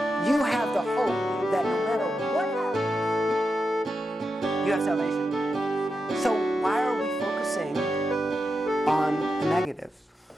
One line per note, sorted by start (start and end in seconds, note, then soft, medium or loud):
0.00 0.51 D3 soft
0.00 0.52 A3 medium
0.00 0.52 D4 medium
0.00 0.53 D4 medium
0.00 0.52 E4 medium
0.00 0.53 D5 medium
0.51 1.06 D3 medium
0.51 1.07 A3 medium
0.51 0.77 B3 medium
0.51 1.07 D4 medium
0.51 1.08 E4 medium
0.51 0.83 B4 medium
0.78 0.87 B3 soft
0.85 1.09 A3 medium
0.85 1.08 A4 medium
1.06 1.63 A2 medium
1.06 1.61 D3 medium
1.06 1.44 F#3 medium
1.06 1.62 G3 medium
1.06 1.63 B3 medium
1.06 1.42 F#4 medium
1.06 1.63 G4 medium
1.41 1.63 G3 medium
1.41 1.64 G4 medium
1.62 2.17 D3 medium
1.62 2.18 G3 medium
1.62 2.21 A3 medium
1.62 2.19 B3 medium
1.62 2.20 G4 medium
1.62 1.95 A4 medium
1.98 2.17 C#5 medium
2.18 2.74 D3 medium
2.18 2.75 G3 medium
2.18 2.74 B3 medium
2.18 2.55 C#4 medium
2.18 2.75 G4 medium
2.18 2.54 C#5 medium
2.53 2.76 B3 medium
2.53 2.76 B4 medium
2.74 3.30 A2 medium
2.74 3.28 E3 medium
2.74 3.86 A3 medium
2.74 3.28 A3 medium
2.74 3.29 C#4 medium
2.74 3.82 A4 medium
2.74 3.30 A4 medium
3.29 3.84 E3 soft
3.29 3.85 A3 medium
3.29 3.85 C#4 medium
3.29 3.86 A4 medium
3.85 4.18 E3 medium
3.85 4.19 A3 medium
3.85 4.20 C#4 medium
3.85 4.21 A4 medium
4.20 4.41 E3 medium
4.20 4.42 A3 medium
4.20 4.42 C#4 medium
4.20 4.43 A4 medium
4.42 4.97 G2 medium
4.42 6.14 D3 medium
4.42 4.96 G3 medium
4.42 4.97 B3 medium
4.42 4.98 D4 medium
4.42 4.98 G4 medium
4.42 4.78 C#5 medium
4.77 5.29 B4 medium
4.97 5.30 G3 soft
4.97 5.31 B3 soft
4.97 5.32 D4 medium
4.97 5.33 G4 medium
5.31 5.52 G3 medium
5.31 5.53 B3 medium
5.31 5.53 D4 medium
5.31 5.54 G4 medium
5.31 5.52 A4 medium
5.53 6.08 G3 medium
5.53 6.09 B3 medium
5.53 6.10 D4 medium
5.53 5.87 G4 medium
5.53 6.10 G4 medium
5.89 6.10 G4 medium
6.09 6.63 F#3 medium
6.09 6.64 A3 medium
6.09 6.65 D4 medium
6.09 6.65 E4 medium
6.09 6.67 F#4 medium
6.64 7.18 F#3 medium
6.64 7.19 A3 medium
6.64 7.21 D4 medium
6.64 7.21 E4 medium
6.64 7.00 A4 medium
6.99 7.19 C#5 medium
7.20 7.75 F#3 medium
7.20 7.75 A3 medium
7.20 7.74 D4 medium
7.20 7.76 E4 medium
7.20 7.62 D5 medium
7.75 8.31 G2 medium
7.75 8.31 D3 medium
7.75 8.29 G3 medium
7.75 8.30 B3 medium
7.75 8.31 D4 medium
7.75 8.31 G4 medium
7.75 8.11 C#5 loud
8.10 8.67 B4 medium
8.30 8.85 G3 medium
8.30 8.85 B3 medium
8.30 8.86 D4 medium
8.30 8.87 G4 medium
8.66 8.88 A4 medium
8.86 9.19 G3 medium
8.86 9.19 B3 medium
8.86 9.20 D4 medium
8.86 9.20 G4 medium
8.86 9.21 G4 medium
9.20 9.41 G3 soft
9.20 9.41 B3 soft
9.20 9.42 D4 medium
9.20 9.42 G4 medium
9.20 9.41 G4 medium
9.41 9.65 A2 medium
9.41 9.65 E3 medium
9.41 9.65 A3 medium
9.41 9.65 C#4 medium
9.41 9.65 F#4 medium
9.41 9.65 A4 medium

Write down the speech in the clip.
You have the hope that no matter what happens, you have salvation. Amen. So why are we focusing on the negative?